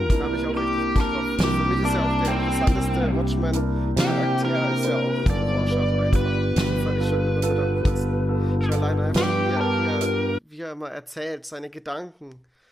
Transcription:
Already playing: A#4
0.10 C2 A#3 C4 D4 E4 G4 A#4, kick, closed hi-hat
0.53 D4 E4 G4 A#4
0.96 D4 E4 A5, kick, snare, closed hi-hat
1.01 A#4
1.38 C2 D4 E4 A#4, snare, closed hi-hat
1.44 G4
1.83 D4 E4 A#4
2.24 C4 D4 E4 A#4, closed hi-hat
2.67 C2 D4 E4 A#4, kick, closed hi-hat
3.12 D4 E4 G4
3.53 D4 E4 A#4, closed hi-hat
3.97 C3 D4 E4 G4 A#4, snare, closed hi-hat
4.41 D4 E4 A#4
4.83 D4 E4 C5, closed hi-hat
5.26 G1 F#3 B3 D#4 F4 A4 G#5, kick, closed hi-hat
5.30 D5
5.70 B3 D4 F4 G4 B4
6.12 B3 F4 G4 B4, kick, closed hi-hat
6.56 G1 B3 F4 G4, snare, closed hi-hat
7.00 B3 F4 A4
7.42 B3 F4 A4, closed hi-hat
7.85 G1 B3 F4 A4, kick, closed hi-hat
8.28 B3 F4 A4
8.71 B3 F4 A4, closed hi-hat
9.14 G2 B3 F4 G4 B4, snare, closed hi-hat
9.56 B3 F4 A5
9.61 A#4
10.00 B3 F4 G4, closed hi-hat

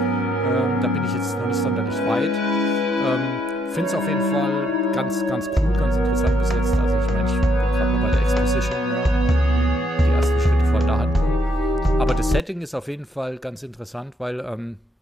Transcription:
Already playing: G#2 F#3 B3 C#4 A#4
1.85 G#3 C#4 E4 B4
3.71 G3 D#4 E4 C#5
5.57 G#1 F#3 B3 A#4, cajon bass
5.80 cajon slap
6.03 cajon slap
6.27 G#1, cajon bass
6.50 cajon slap
6.73 G#1, cajon bass
6.96 cajon slap
7.08 cajon slap
7.19 B1, cajon slap
7.27 cajon slap
7.35 cajon slap
7.43 G#1 B4, cajon bass
7.66 cajon slap
7.89 cajon slap
8.13 G#1, cajon bass
8.37 cajon slap
8.59 cajon slap
8.71 cajon slap
8.82 cajon slap
9.05 G#1, cajon bass
9.13 cajon slap
9.21 cajon slap
9.29 C#2 E3 G#4, cajon bass
9.52 cajon slap
9.75 cajon slap
9.99 C#2, cajon bass
10.23 cajon slap
10.45 C#2, cajon bass
10.68 cajon slap
10.81 cajon slap
10.92 cajon slap
10.99 cajon slap
11.07 cajon slap
11.15 D#1 D#4 G4, cajon bass
11.38 cajon slap
11.61 cajon slap
11.85 D#1, cajon bass
12.09 cajon slap
12.31 D#1, cajon bass

